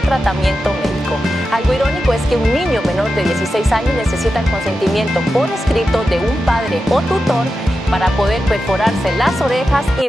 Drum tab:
CC |----------|----------|x---------|----------|
RD |xxxxxxxxxx|xxxxxxxxxx|-xxxxxxxxx|xxxxxxxxxx|
SD |----o-o-oo|----o-o---|-o--ooo---|----o-oo--|
BD |ooo-----oo|ooo-----oo|ooo-----oo|ooo-----oo|

CC |----------|
RD |xxxxxxxxxx|
SD |----o-oo--|
BD |ooo-----oo|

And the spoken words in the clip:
tratamiento médico. Algo irónico es que un niño menor de 16 años necesita el consentimiento por escrito de un padre o tutor para poder perforarse las orejas y